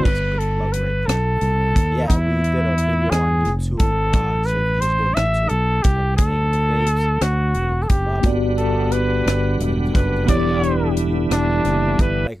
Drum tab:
CC |x-----|------|------|------|
HH |-xxxxx|xxxxxx|xxxxxx|xxxxxx|
SD |---r--|---rr-|---r--|---r--|
BD |o----o|o----o|o----o|o----o|

CC |------|------|
HH |xxxxxx|xxxxxx|
SD |---r--|---rr-|
BD |o----o|o----o|